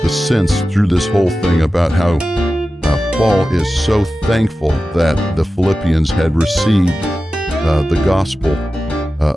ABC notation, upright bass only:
X:1
M:4/4
L:1/8
Q:"Swing" 1/4=129
K:Gm
V:1 name="Upright bass" clef=bass
D,2 G,,2 A,,2 ^F,,2 | G,,2 D,,2 B,,,2 C,,2 | D,,2 E,,2 F,, z G,,2 | B,,2 A,,2 G,,2 F,,2 |
D,,2 C,,2 B,,,2 D,,2 |]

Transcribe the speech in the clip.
the sense through this whole thing about how uh, Paul is so thankful that the Philippians had received uh, the gospel uh,